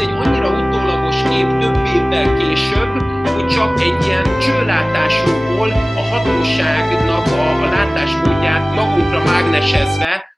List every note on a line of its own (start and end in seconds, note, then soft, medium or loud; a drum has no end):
0.00 0.22 G1 medium
0.00 0.24 A2 medium
0.00 0.25 E3 medium
0.00 0.25 G3 medium
0.00 0.24 C4 medium
0.00 0.26 C4 medium
0.00 0.26 E4 medium
0.00 0.28 G4 medium
0.00 3.23 G4 medium
0.00 0.26 A4 medium
0.00 0.27 A4 medium
0.00 0.21 B4 medium
0.24 2.71 C2 loud
0.24 0.75 C3 medium
0.24 1.71 C3 medium
0.24 0.75 E3 medium
0.24 1.71 G3 medium
0.24 0.75 G3 medium
0.24 1.20 C4 medium
0.24 0.75 C4 medium
0.24 1.20 E4 medium
0.24 0.75 E4 medium
0.24 1.21 B4 medium
0.24 0.73 B4 medium
0.24 floor tom medium
0.74 1.25 G3 soft
0.74 1.25 C4 soft
0.74 1.26 E4 soft
0.74 1.25 B4 medium
1.25 1.75 C3 medium
1.25 1.75 E3 medium
1.25 1.76 G3 medium
1.25 2.20 C4 medium
1.25 1.76 C4 medium
1.25 2.21 E4 medium
1.25 1.75 E4 loud
1.25 2.21 B4 medium
1.25 1.74 B4 medium
1.25 cross-stick loud
1.75 2.23 G3 medium
1.75 2.25 C4 medium
1.75 2.26 E4 medium
1.75 2.25 B4 medium
1.75 kick medium
1.75 floor tom medium
2.24 2.75 G3 medium
2.24 3.20 C4 medium
2.24 2.75 C4 medium
2.24 3.20 E4 medium
2.24 2.74 E4 medium
2.24 3.21 G4 medium
2.24 2.73 B4 medium
2.24 kick medium
2.24 floor tom medium
2.74 3.27 G1 medium
2.74 3.24 G3 soft
2.74 3.25 C4 medium
2.74 3.25 E4 medium
2.74 3.25 B4 medium
2.74 kick medium
3.00 floor tom medium
3.24 3.72 E1 medium
3.24 4.24 C3 medium
3.24 4.25 E3 medium
3.24 4.25 G3 medium
3.24 4.20 C4 medium
3.24 4.26 C4 medium
3.24 4.20 E4 medium
3.24 4.26 E4 medium
3.24 4.26 B4 medium
3.24 4.29 B4 medium
3.24 4.21 D5 medium
3.24 snare soft
3.51 snare medium
3.76 4.22 E1 medium
3.76 snare medium
4.01 snare medium
4.25 7.21 A1 loud
4.25 4.75 A2 medium
4.25 5.71 A2 medium
4.25 4.75 E3 medium
4.25 5.71 E3 medium
4.25 4.76 G3 medium
4.25 5.20 C4 medium
4.25 4.76 C4 medium
4.25 4.75 E4 medium
4.25 5.21 G4 medium
4.25 5.21 A4 medium
4.25 4.73 A4 medium
4.25 4.63 C5 loud
4.25 8.21 E5 medium
4.25 kick medium
4.25 floor tom loud
4.25 crash medium
4.75 5.23 G3 soft
4.75 5.25 C4 soft
4.75 5.26 E4 soft
4.75 5.25 A4 medium
4.75 5.73 C5 loud
5.24 5.75 G3 medium
5.24 6.20 C4 medium
5.24 5.76 C4 medium
5.24 5.75 E4 medium
5.24 6.21 G4 medium
5.24 6.21 A4 medium
5.24 5.73 A4 medium
5.24 snare loud
5.24 tambourine medium
5.74 6.25 G3 soft
5.74 6.25 C4 soft
5.74 6.26 E4 soft
5.74 6.25 A4 medium
5.74 kick medium
5.74 floor tom medium
6.25 7.25 A2 medium
6.25 8.29 E3 medium
6.25 7.24 G3 medium
6.25 7.20 C4 medium
6.25 7.24 C4 medium
6.25 7.76 E4 medium
6.25 7.20 G4 medium
6.25 7.21 A4 medium
6.25 7.26 A4 medium
6.25 6.44 B4 medium
6.25 floor tom medium
6.76 7.29 A4 medium
7.00 floor tom medium
7.24 7.72 C2 medium
7.24 7.75 G3 medium
7.24 8.20 C4 medium
7.24 7.76 C4 medium
7.24 7.76 F4 medium
7.24 8.21 G4 medium
7.24 7.74 A4 medium
7.24 8.21 B4 medium
7.24 snare loud
7.24 tambourine medium
7.75 8.22 D2 medium
7.75 8.24 G3 soft
7.75 8.25 C4 soft
7.75 8.25 E4 soft
7.75 8.72 E4 medium
7.75 8.25 A4 medium
7.75 floor tom medium
8.25 10.05 G1 loud
8.25 9.71 G2 medium
8.25 9.71 D3 medium
8.25 8.75 G3 medium
8.25 9.20 B3 medium
8.25 8.76 D4 medium
8.25 9.20 E4 medium
8.25 8.75 E4 medium
8.25 9.21 G4 medium
8.25 8.73 B4 medium
8.25 10.05 G5 loud
8.25 floor tom medium
8.75 9.25 D4 soft
8.75 9.26 E4 soft
8.75 10.05 G4 medium
8.75 9.25 B4 medium
9.00 floor tom medium
9.24 10.05 G3 medium
9.24 10.05 B3 medium
9.24 10.05 D4 medium
9.24 10.05 E4 medium
9.24 10.05 A4 medium
9.24 10.05 B4 medium
9.24 snare loud
9.24 tambourine medium
9.75 kick medium
9.75 floor tom medium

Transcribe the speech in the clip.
egy annyira utólagos kép több évvel később, hogy csak egy ilyen csőlátásunkból a hatóságnak a, a látásmódját magunkra mágnesezve